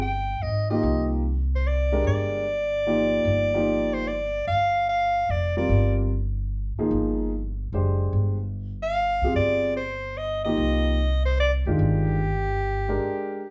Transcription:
Already playing: upright bass G1
0.02 soprano saxophone G5
0.42 upright bass G#1, soprano saxophone D#5
0.70 grand piano F3 A#3 D#4 G4, soprano saxophone D#5
0.83 upright bass C2
1.56 soprano saxophone C5
1.67 soprano saxophone D5
1.92 grand piano G#3 D4 G4 A#4
2.04 upright bass G1, soprano saxophone D5
2.87 grand piano F3 A#3 D#4 G4
3.25 upright bass G1
3.54 grand piano F3 A#3 D#4 G4
3.93 soprano saxophone C5
4.08 soprano saxophone D5
4.47 upright bass G1, soprano saxophone F5
4.89 soprano saxophone F5
5.29 upright bass F1, soprano saxophone D5
5.57 grand piano G3 C4 F4 A#4, soprano saxophone D5
5.69 upright bass G1
6.78 grand piano F3 A#3 D#4 G#4, muted upright bass stroke
6.91 upright bass G1
7.73 upright bass F#1, grand piano G#3 D4 G4 C5
8.13 upright bass G1
8.82 soprano saxophone F5
9.22 upright bass D2, grand piano C4 F4 G4 G#4
9.34 upright bass G1, soprano saxophone D5
9.77 soprano saxophone C5
10.17 soprano saxophone D#5
10.44 grand piano F3 A#3 D#4 G4, soprano saxophone D#5
10.57 upright bass C2
11.25 soprano saxophone C5
11.40 soprano saxophone D5
11.66 upright bass F#1, grand piano D#3 G#3 D4 F4, soprano saxophone G4
11.79 upright bass G1
12.88 grand piano G#3 D4 G4 A#4

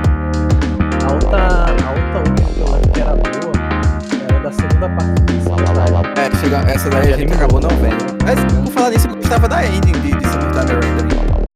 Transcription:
Already playing: slap bass D#2, analog synth pad G3 D#4 C5
0.04 kick, closed hi-hat
0.34 cross-stick, open hi-hat
0.39 cross-stick
0.43 cross-stick
0.50 kick, cross-stick, snare, closed hi-hat
0.53 cross-stick
0.59 cross-stick, snare, closed hi-hat
0.80 slap bass D#2
0.92 clav A#3 C4 F4 G4, closed hi-hat
1.00 closed hi-hat
1.09 closed hi-hat
1.21 wobble bass G1, closed hi-hat
1.38 clav A#3 C4 F4 G4, cross-stick
1.50 wobble bass D#1, open hi-hat
1.67 clav A#3 C4 F4 C5, closed hi-hat
1.79 slap bass D#2, snare, closed hi-hat
1.96 clav A#3 C4 F4 A#4, kick
2.25 slap bass C2, closed hi-hat
2.37 wobble bass F1, analog synth pad G#3 F4 D#5, kick, closed hi-hat, crash
2.55 wobble bass F1
2.67 cross-stick, open hi-hat
2.83 kick, closed hi-hat
2.96 wobble bass D#1, snare, closed hi-hat
3.25 clav G#3 C4 D#4 G4, closed hi-hat
3.33 closed hi-hat
3.42 closed hi-hat
3.54 slap bass D#2, closed hi-hat
3.71 clav G#3 C4 D#4 G4, cross-stick
3.83 kick, open hi-hat
4.00 closed hi-hat
4.03 closed hi-hat
4.06 closed hi-hat
4.09 snare, closed hi-hat
4.12 closed hi-hat
4.29 clav G#3 C4 D#4 G4, kick, cross-stick
4.58 slap bass F2, closed hi-hat
4.70 analog synth pad D5, kick, closed hi-hat
5.00 cross-stick, open hi-hat
5.17 kick, closed hi-hat
5.29 snare, closed hi-hat
5.46 wobble bass F2
5.58 clav G#3 C4 D#4 G4, closed hi-hat
5.66 closed hi-hat
5.75 closed hi-hat
5.87 closed hi-hat
6.04 clav G#3 C4 D#4 G4, cross-stick
6.16 clav G#3 C4 D#4 G4, open hi-hat
6.25 closed hi-hat
6.33 slap bass F2
6.45 snare, closed hi-hat
6.62 kick
6.74 slap bass F2
6.91 clav G#3 C4 D#4 G4, closed hi-hat
7.03 wobble bass D#1, analog synth pad G3 D#4 C5, kick, closed hi-hat
7.21 wobble bass D#1
7.33 cross-stick, open hi-hat
7.50 kick, closed hi-hat
7.62 wobble bass C2, closed hi-hat
7.71 snare
7.91 clav A#3 C4 F4 G4
8.00 closed hi-hat
8.08 closed hi-hat
8.20 slap bass C2, closed hi-hat
8.37 clav A#3 C4 F4 G4, cross-stick
8.49 kick, open hi-hat
8.66 closed hi-hat
8.78 snare, closed hi-hat
8.95 clav A#3 C4 F4 G4, kick, cross-stick
9.24 slap bass D#2, closed hi-hat
9.36 analog synth pad D5, kick, closed hi-hat
9.66 cross-stick, open hi-hat
9.83 kick, closed hi-hat
9.95 snare, closed hi-hat
10.12 slap bass D#2
10.24 slap bass D#2, clav A#3 C4 F4 G4, closed hi-hat
10.33 closed hi-hat
10.41 closed hi-hat
10.53 closed hi-hat
10.56 closed hi-hat
10.59 closed hi-hat
10.61 closed hi-hat
10.67 clav A#3 C4 F4 G4, cross-stick, closed hi-hat
10.82 clav A#3 C4 F4 G4, open hi-hat
10.99 closed hi-hat
11.11 wobble bass D#1, snare, closed hi-hat
11.28 kick

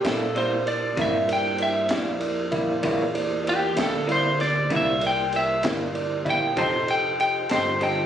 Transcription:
Already playing: tonewheel organ A#3 E4 G4 C5
0.03 upright bass A#2, clean electric guitar G3 A#3 E4, tine electric piano E4 A#4 D5, snare, ride
0.08 lead electric guitar A4
0.35 clean electric guitar C3 G3 A#3 E4, tine electric piano E4 A#4 D5, lead electric guitar C5, ride
0.66 tine electric piano E4 A#4 D5, lead electric guitar D5, ride
0.97 upright bass G2, clean electric guitar C3 G3 A#3 E4, tine electric piano E4 A#4 D5, kick, ride
1.02 lead electric guitar E5
1.28 tine electric piano E4 A#4 D5, ride
1.33 lead electric guitar G5
1.58 tine electric piano E4 A#4 D5, ride
1.62 lead electric guitar E5
1.89 upright bass F2, clean electric guitar A#3 E4, tine electric piano E4 D5, snare, ride
1.93 clean electric guitar G3
2.20 tine electric piano E4 A#4 D5, ride
2.51 clean electric guitar G3 A#3 E4, tine electric piano E4 A#4 D5, kick, ride
2.83 upright bass E2, clean electric guitar C3 G3 A#3 E4, tine electric piano E4 A#4 D5, tonewheel organ F4 G#4 B4 C#5, kick, ride
3.14 tonewheel organ A#3 E4 G4 C5, tine electric piano E4 A#4 D5, ride
3.44 tine electric piano E4 A#4 D5, ride
3.49 lead electric guitar G4
3.75 upright bass D2, clean electric guitar G3 A#3 E4, tine electric piano E4 A#4 D5, snare, ride
3.81 lead electric guitar A4
4.07 clean electric guitar C3 G3 A#3 E4, tine electric piano E4 A#4 D5, ride
4.12 lead electric guitar C5
4.38 tine electric piano E4 A#4 D5, lead electric guitar D5, snare, ride
4.70 upright bass C2, clean electric guitar C3 G3 A#3 E4, tine electric piano E4 A#4 D5, kick, ride
4.76 lead electric guitar E5
5.01 tine electric piano E4 A#4 D5, ride
5.07 lead electric guitar G5
5.32 tine electric piano E4 A#4 D5, lead electric guitar E5, ride
5.63 upright bass G1, clean electric guitar G3 A#3 E4, tine electric piano E4 A#4 D5, snare, ride
5.94 tine electric piano E4 A#4 D5, ride
6.25 clean electric guitar G3 A#3 E4, tine electric piano E4 A#4 D5, kick, ride
6.30 lead electric guitar G5
6.55 upright bass F1, clean electric guitar F3 C4 D#4 A4, tonewheel organ D#4 F4 A4 C5, tine electric piano G4 A4 D#5, lead electric guitar C5, kick, ride
6.87 tine electric piano G4 A4 D#5, lead electric guitar G5, ride
7.19 tine electric piano G4 A4 D#5, lead electric guitar G5, ride
7.49 upright bass G1, clean electric guitar C4 D#4 A4, tine electric piano G4 A4 D#5, lead electric guitar C5, snare, ride
7.80 clean electric guitar F3 C4 D#4 A4, tine electric piano G4 A4 D#5, lead electric guitar G5, ride

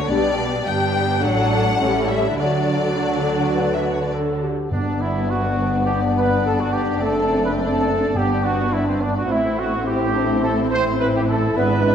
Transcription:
0.09 double bass section B1, cello section B2, french horn section G3 D4, viola section G3 B3, violin section D4 G4 D5
0.66 double bass section G1, cello section G2, viola section G3 B3, violin section D4 G4 G5
1.22 double bass section A1, cello section A2, french horn section F#3 D4, viola section F#3 D4, violin section D4 A4 F#5
1.80 double bass section A1, cello section A2, viola section G3 C#4, french horn section G3 C#4, violin section E4 A4
2.08 violin section E5
2.37 double bass section D2, cello section D3, viola section F#3 D4, french horn section F#3 D4, violin section F#4 A4 D5
2.96 clarinet F#4
3.54 french horn section F#3 D4, clarinet B4
3.75 violin section E5
3.84 violin section D5
3.93 violin section C#5
4.02 violin section D5
4.13 clarinet A4
4.43 clarinet G4
4.70 double bass section G1, timpani G2, cello section G2, viola section B3, clarinet B3, french horn section B3 D4, violin section D4 D5, trumpet section D4
5.00 trumpet section E4
5.29 trumpet section F#4
5.86 trumpet section G4
6.16 trumpet section B4
6.44 trumpet section A4
6.59 trumpet section F#4
6.72 trumpet section G4
7.00 double bass section F#1, cello section F#2, clarinet A3, viola section C4, french horn section C4, trumpet section A4
7.44 trumpet section B4
7.58 trumpet section A4
8.14 double bass section G1, timpani G2, cello section G2, clarinet B3, viola section B3, french horn section B3, trumpet section G4
8.43 trumpet section F#4
8.71 clarinet D4, trumpet section E4
8.86 trumpet section C4
9.00 trumpet section D4
9.15 trumpet section F#4
9.28 double bass section A1, cello section A2, clarinet C4, viola section C4, french horn section C4 E4, trumpet section E4, violin section E4 C5
9.58 trumpet section F#4
9.84 clarinet E4, trumpet section G4
10.13 clarinet D4
10.42 clarinet C4, trumpet section A4
10.70 trumpet section C5
10.99 trumpet section B4
11.14 trumpet section G4
11.28 trumpet section A4
11.55 double bass section G#1, cello section G#2, clarinet B3, french horn section D4, viola section D4, trumpet section B4, violin section E5
11.84 clarinet G#3

